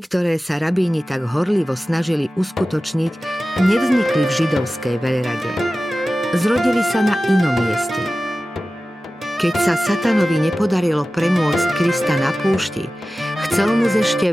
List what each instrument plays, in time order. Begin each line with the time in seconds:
0.56 hurdy-gurdy D3 A3
2.56 hurdy-gurdy D3 A3, frame drum
3.06 frame drum
3.22 oud D4, shawm D5
3.40 oud D#4, shawm D#5, frame drum
3.56 oud F4, frame drum
3.60 shawm F5
3.77 shawm D5
3.92 oud C4, shawm C5
4.06 oud D4, frame drum
4.10 shawm D5
4.14 shawm D#5
4.23 oud D4, shawm D5, frame drum
4.40 oud D4, shawm D5, frame drum
4.56 frame drum
5.07 frame drum
5.24 oud D4, shawm D5, frame drum
5.40 oud D#4, shawm D#5, frame drum
5.57 oud F4, shawm F5, frame drum
5.74 oud D4, shawm D5
5.91 oud C4, shawm C5
6.07 oud D4, shawm D5, frame drum
6.23 oud D#4
6.41 oud D4, shawm D5
6.56 hurdy-gurdy D3 A3, oud F4, shawm F5, frame drum
6.73 oud F4, shawm F5
6.90 oud G4, shawm G5
7.06 oud G4, shawm G5, frame drum
7.23 oud G4, frame drum
7.39 oud F4, shawm F5, frame drum
7.57 oud F4, shawm F5, frame drum
7.73 oud F4, shawm F5
7.89 oud D#4, shawm D#5
8.06 oud D4, shawm D5, frame drum
8.23 frame drum
8.39 frame drum
8.56 frame drum
9.04 frame drum
9.21 oud D4, shawm D5, frame drum
9.37 shawm D#5, frame drum
9.54 oud F4, shawm F5, frame drum
9.70 shawm F5, frame drum
9.86 oud D4, shawm D5, frame drum
10.03 oud C4, shawm C5, frame drum
10.20 oud C4, frame drum
10.36 oud D4, shawm D5, frame drum
10.53 hurdy-gurdy D3 A3, frame drum
11.04 frame drum
11.19 viola da gamba D3, oud D4, shawm D5, frame drum
11.36 viola da gamba D#3, oud D#4, shawm D#5, frame drum
11.52 viola da gamba F3, oud F4, shawm F5, frame drum
11.69 viola da gamba D3, oud D4, shawm D5
11.84 viola da gamba C3, oud C4
11.88 shawm C5
12.01 viola da gamba D3, oud D4, shawm D5, frame drum
12.10 shawm C5
12.17 viola da gamba D3, oud D4, shawm D5, frame drum
12.34 viola da gamba D3, oud D4, shawm D5, frame drum
12.54 frame drum
13.02 frame drum
13.18 viola da gamba D3, oud D4, shawm D5, frame drum
13.35 viola da gamba D#3, shawm D#5, frame drum
13.51 viola da gamba F3, oud F4, shawm F5, frame drum
13.67 viola da gamba D3, oud D4, shawm D5
13.84 viola da gamba C3, oud C4, shawm C5
14.01 viola da gamba D3, oud D4, shawm D5, frame drum
14.09 viola da gamba D#3
14.15 viola da gamba D3, shawm D5, frame drum